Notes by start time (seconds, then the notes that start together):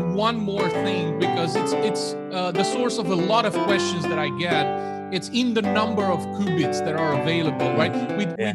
Already playing: E2 E4 B4
0.57 E3 A4
0.74 A2 G3 C#4
1.22 B2 G4
1.55 C#3 A4
1.72 D3 C4
2.55 A3 G4
2.72 C4
3.05 C4
3.19 E3
3.54 F3 E4
3.68 G2 F4
4.04 F4
4.51 D3 G4
5.64 G2 B3 D4
6.00 G4
6.47 F#4
6.63 D3
6.98 E4
7.12 B2 D4
7.45 C3
7.60 D3 C4 F4
7.93 C4
8.09 E3